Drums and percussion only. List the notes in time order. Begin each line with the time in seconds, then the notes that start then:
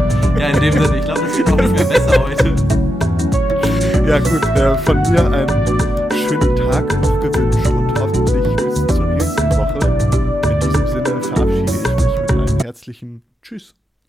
0.10 mid tom, high conga, shaker
0.23 kick, low conga, shaker
0.53 cross-stick, mid tom, high conga, shaker
0.72 shaker
0.85 kick, cross-stick, low conga, shaker
1.02 high conga
1.16 cross-stick, shaker
1.33 shaker
1.47 kick, shaker
1.78 open hi-hat, high conga, shaker
1.95 cross-stick, shaker
2.08 kick, low conga, shaker
2.27 high conga
2.38 kick, cross-stick, low conga, shaker
2.57 mid tom, high conga, shaker
2.70 kick, low conga, shaker
3.01 cross-stick, mid tom, high conga, shaker
3.19 shaker
3.32 kick, low conga, shaker
3.50 high conga
3.63 cross-stick, shaker
3.81 shaker
3.94 kick, shaker
4.25 open hi-hat, high conga, shaker
4.43 cross-stick, shaker
4.56 kick, low conga, shaker
4.74 high conga
4.86 kick, cross-stick, low conga, shaker
5.05 mid tom, high conga, shaker
5.17 kick, low conga, shaker
5.48 cross-stick, mid tom, high conga, shaker
5.66 shaker
5.79 kick, cross-stick, low conga, shaker
5.97 high conga
6.11 cross-stick, shaker
6.28 shaker
6.41 kick, shaker
6.72 high conga, shaker
6.90 cross-stick, shaker
7.03 kick, low conga, shaker
7.22 high conga
7.33 kick, cross-stick, low conga, shaker
7.52 mid tom, high conga, shaker
7.65 kick, low conga, shaker
7.95 cross-stick, mid tom, high conga, shaker
8.14 shaker
8.27 kick, low conga, shaker
8.45 high conga
8.58 cross-stick, shaker
8.76 shaker
8.89 kick, shaker
9.20 open hi-hat, high conga, shaker
9.38 cross-stick, shaker
9.51 kick, low conga, shaker
9.69 high conga
9.81 kick, cross-stick, low conga, shaker
10.00 mid tom, high conga, shaker
10.12 kick, low conga, shaker
10.43 cross-stick, mid tom, high conga, shaker
10.62 shaker
10.74 kick, cross-stick, low conga, shaker
10.92 high conga
11.05 cross-stick, shaker
11.23 shaker
11.36 kick, shaker
11.67 open hi-hat, high conga, shaker
11.85 cross-stick, shaker
11.98 kick, low conga, shaker
12.17 high conga
12.28 kick, cross-stick, low conga, shaker
12.47 mid tom, high conga, shaker
12.60 kick, low conga, shaker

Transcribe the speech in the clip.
Ja, in dem Sinne, ich glaube, das wird auch nicht mehr besser heute. Ja, gut, äh, von mir einen schönen Tag noch gewünscht und hoffentlich bis zur nächsten Woche. In diesem Sinne verabschiede ich mich mit einem herzlichen Tschüss.